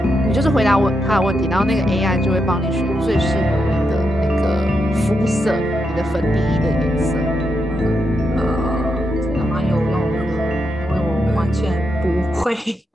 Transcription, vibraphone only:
X:1
M:4/4
L:1/16
Q:1/4=77
K:Dm
V:1 name="Vibraphone"
C c G C G G C z C z G C G E C E | D d A D A A D z D z A D A F D F | A a e A e e A z A z e A e c A c | D d A D A A D z D z A D A F D F |]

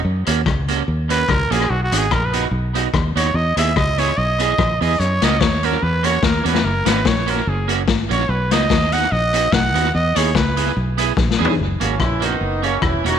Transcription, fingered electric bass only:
X:1
M:4/4
L:1/8
Q:"Swing" 1/4=146
K:F#mix
V:1 name="Fingered electric bass" clef=bass
F,, D,, C,,2 D,,2 C,, A,,, | B,,, G,,, A,,,2 B,,,2 D,, D,, | E,, D,, C,,2 B,,,2 A,,, E,, | F,, C,, D,,2 E,,2 D,, E,, |
F,,, G,,, A,,,2 F,,,2 G,,, A,,, | B,,, C,, D,,2 A,,,2 B,,, D,, | E,, D,, C,,2 B,,,2 A,,, E,, | F,,, G,,, A,,,2 F,,,2 E,,, E,,, |]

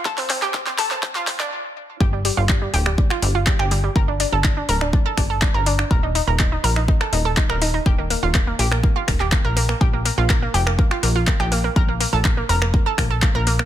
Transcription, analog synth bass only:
X:1
M:4/4
L:1/16
Q:1/4=123
K:Gm
V:1 name="Analog synth bass" clef=bass
F,,,2 z F,,,2 z C,,2 z2 F,,,2 z4 | G,,,2 z G,,,2 z D,,,2 z2 G,,,2 z G,,,2 z | G,,,2 z G,,,2 z D,,,2 z2 G,,,2 z G,,,2 z | E,,,2 z E,,,2 z B,,,2 z2 E,,,2 z E,,,2 z |
E,,,2 z E,,,2 z B,,,2 z2 E,,,2 z B,,,2 z | B,,,2 z B,,,2 z F,,,2 z2 B,,,2 z B,,,2 z | B,,,2 z B,,,2 z F,,,2 z2 B,,,2 z B,,,2 z |]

